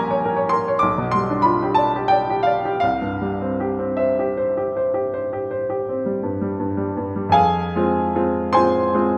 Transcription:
Already playing: A#1 A#2 G3 A#3 C#4 G4 A#4 G#5 A#5 C#6
0.11 C#5
0.25 A#4
0.37 C#5
0.49 A#4 C6
0.68 C#5
0.79 B1 D6
0.98 B2
1.11 G3 C6
1.30 D4
1.42 F4 B5
1.62 G4
1.75 D5 A5
1.96 G4
2.08 D5 G5
2.30 G4
2.43 D5 F5
2.65 G4
2.80 C2 F5
3.02 G2
3.21 G3
3.42 C4
3.60 G4
3.79 C4
3.97 C5 E5
4.19 G4
4.37 C5
4.57 G4
4.77 C5
4.94 G4
5.14 C5
5.33 G4
5.51 C5
5.70 G4
5.89 C4
6.06 G3
6.23 G2
6.41 G3
6.60 G2
6.77 G3
6.97 G2
7.16 G3
7.29 F2 G#4 F5 G#5
7.76 G#3 C4 F4
8.15 G#3 C4 F4
8.53 G#3 C4 F4 C5 G#5 C6
8.94 G#3 C4 F4

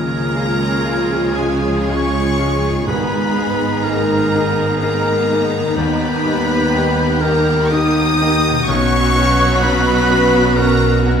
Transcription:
Already playing: C#2 C#3 F3 G#3 A#3 C#4 F4 G#4 A#4 A#5 G#6
0.35 G#3 F4 G#4
0.85 G#3 F4 G#4
1.35 G#3 F4 G#4 G#5
1.87 G#3 C#4 F4 G#4 C#5 C#6
2.39 G#3 F4 G#4
2.69 G#2
2.73 B3
2.78 D#4
2.82 D#4 G#4
2.87 G#1 G#2 D#3 B3 D#4 B4 A#5 B5
3.37 B3 D#4 G#4
3.84 A#3 D#4 G#4 A#4 A#5
4.35 A#3 D#4 G#4
4.80 A#3 D#4 G#4 A#4 A#5
5.31 A#3 D#4 G#4
5.59 D#3
5.64 G3
5.68 D#4
5.73 D#2 G4 B4 B5 G6
5.77 D#2 B3 G4
6.26 G3 D#4 G4
6.74 G3 D#4 G4
7.21 A#3 D#4 G4 A#4 A#5
7.71 A#3 D#4 G4 D#5 D#6
8.21 A#3 D#4 G4
8.50 B2
8.55 B3
8.59 C#4
8.64 B2 F#3 B3 C#4 F#4 C#6 F#6
8.68 B1 C#4 C#5
9.16 B3 C#4 F#4
9.62 B3 C#4 F#4 B4 B5
10.10 B3 C#4 F#4
10.57 B3 C#4 F#4 A#4 A#5
11.05 B3 C#4 F#4

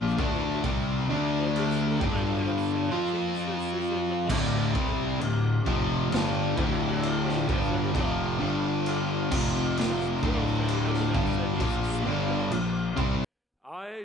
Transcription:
Already playing: A#1 A#2 F3 A#3
0.18 D2 D3 A3 D4, kick
0.64 C2 C3 G3 C4, kick, crash
1.09 D2 D3 A3 D4
1.56 crash
2.00 G1 G2 D3 G3, kick
2.91 F3 C4 F4
4.28 D1 D2 A2 D3, kick, crash
4.74 C2 C3 G3 C4, kick
5.20 D1 D2 A2, crash
5.65 F1 F2 C3 F3, kick
6.09 G1 G2 D3 G3, crash
6.14 snare
6.56 D1 D2 A2 D3, kick
7.03 crash
7.29 snare
7.48 G1 G2 D3 G3, kick
7.92 F1 F2 C3 F3, kick, crash
8.39 G1 G2 D3 G3
8.86 crash
9.31 F1 F2 C3 F3, kick, crash
9.77 snare, crash
10.22 D1 D2 A2 D3, kick
10.69 crash
10.94 snare
11.14 G1 G2 D3 G3, kick
11.58 A#1 A#2 F3 A#3, kick, crash
12.04 G1 G2 D3 G3
12.50 A#1 A#2 F3, crash
12.96 C2 C3 G3 C4, kick

